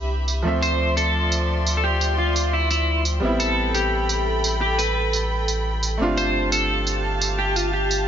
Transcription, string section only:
0.00 0.42 G4 medium
0.00 3.18 E5 medium
0.00 0.42 B5 medium
0.45 3.20 F3 medium
0.45 3.20 D5 medium
0.45 3.20 C6 medium
3.22 5.97 A4 medium
3.22 5.97 G5 medium
3.22 5.97 B5 medium
6.00 8.08 G4 medium
6.00 8.08 F5 medium
6.00 8.08 A5 medium

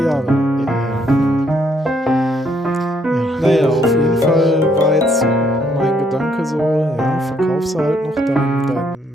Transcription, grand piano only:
0.00 0.21 B3 medium
0.00 0.22 B4 medium
0.28 0.61 C#3 medium
0.28 0.61 C#4 medium
0.67 1.00 A#2 medium
0.67 1.00 A#3 medium
1.08 1.40 C#3 medium
1.08 1.40 C#4 medium
1.47 1.80 D#3 medium
1.47 1.80 D#4 medium
1.85 2.02 C4 medium
1.85 2.02 C5 medium
2.06 2.39 C3 medium
2.06 2.39 C4 medium
2.45 2.62 F3 medium
2.45 2.62 F4 medium
2.65 2.97 F3 medium
2.65 2.97 F4 medium
3.04 3.37 B3 medium
3.04 3.37 B4 medium
3.43 3.76 D#3 medium
3.43 3.76 D#4 medium
3.84 4.16 A#2 medium
3.84 4.16 A#3 medium
4.23 4.55 D#3 medium
4.23 4.55 D#4 medium
4.63 4.95 G3 medium
4.63 4.95 G4 medium
5.01 5.18 A#3 medium
5.01 5.18 A#4 medium
5.21 5.53 A#2 medium
5.21 5.54 A#3 medium
5.61 5.77 D3 medium
5.61 5.77 D4 medium
5.80 6.12 G3 medium
5.80 6.12 G4 medium
6.20 6.52 A#3 medium
6.20 6.52 A#4 medium
6.59 6.91 D#3 medium
6.59 6.91 D#4 medium
6.99 7.31 C3 medium
6.99 7.31 C4 medium
7.39 7.71 F#3 medium
7.39 7.71 F#4 medium
7.79 8.10 A3 medium
7.79 8.10 A4 medium
8.17 8.33 C#4 medium
8.17 8.33 C#5 medium
8.36 8.68 C#3 medium
8.36 8.68 C#4 medium
8.75 8.92 F3 medium
8.75 8.92 F4 medium

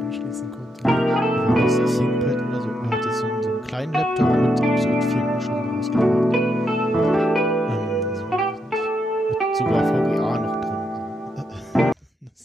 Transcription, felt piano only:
0.00 0.81 E3 medium
0.00 0.83 A3 medium
0.00 0.85 D4 medium
0.00 0.87 A4 medium
0.85 1.54 C3 medium
0.85 1.54 F3 medium
0.85 1.55 A#3 medium
0.90 1.56 D#4 medium
0.90 1.57 G4 medium
1.48 4.19 B2 medium
1.48 4.22 E3 medium
1.55 4.23 A3 medium
1.55 4.25 D4 medium
1.62 4.27 F#4 medium
4.21 5.91 B2 medium
4.21 5.93 E3 medium
4.27 5.94 A3 medium
4.27 5.96 D4 medium
4.33 5.97 A4 medium
5.95 6.99 B2 medium
5.95 6.93 E3 medium
5.95 6.97 A3 medium
6.00 7.01 D4 soft
6.00 7.02 F#4 medium
6.94 9.64 E3 medium
6.99 9.68 A3 medium
7.03 9.70 D4 medium
7.08 7.12 F#4 medium
7.14 9.76 G4 medium
9.66 11.70 E3 medium
9.70 11.72 A3 medium
9.75 11.74 D4 medium
9.79 11.76 F#5 medium
11.75 11.93 C3 medium
11.75 11.93 F3 medium
11.75 11.93 A#3 medium
11.80 11.93 D#3 medium
11.80 11.93 G4 medium

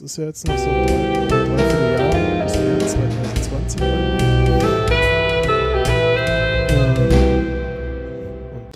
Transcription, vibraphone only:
0.73 1.12 G3 soft
0.73 1.13 E4 soft
0.73 1.13 B4 soft
0.73 1.13 C5 soft
1.15 1.68 G3 soft
1.15 1.68 C4 soft
1.15 1.69 E4 soft
1.15 1.69 A#4 medium
2.11 2.36 F3 medium
2.11 2.37 C4 soft
2.11 2.37 D#4 soft
2.11 2.37 G#4 medium
2.53 2.78 F3 medium
2.53 2.78 C4 medium
2.53 2.78 D#4 soft
2.53 2.78 G4 medium
3.77 4.41 G3 soft
3.77 4.41 E4 soft
3.77 4.41 B4 soft
3.77 4.41 C5 soft
4.46 4.59 G3 medium
4.46 4.59 C4 soft
4.46 4.60 E4 medium
4.46 4.60 B4 medium
6.95 7.09 G3 medium
6.95 7.09 C4 soft
6.95 7.09 E4 medium
6.95 7.09 B4 medium
7.10 7.35 G3 medium
7.10 7.35 C4 medium
7.10 7.35 E4 soft
7.10 7.35 B4 medium

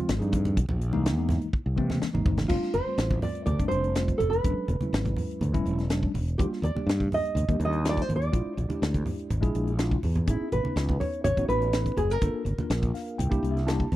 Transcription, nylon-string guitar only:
2.48 2.74 F4 medium
2.74 3.19 C5 medium
3.23 3.45 D5 medium
3.46 3.68 D5 medium
3.68 4.20 C5 medium
4.18 4.32 A4 medium
4.30 5.73 B4 medium
6.38 6.45 G4 medium
6.64 7.09 D5 medium
7.14 7.58 D#5 medium
7.65 7.88 D#5 medium
7.89 8.02 D5 medium
8.02 8.12 C5 medium
8.16 9.54 D5 medium
10.30 10.52 E4 medium
10.52 11.00 B4 medium
11.00 11.23 C#5 medium
11.24 11.47 C#5 medium
11.49 11.99 B4 medium
11.97 12.11 G#4 medium
12.11 13.56 A#4 medium

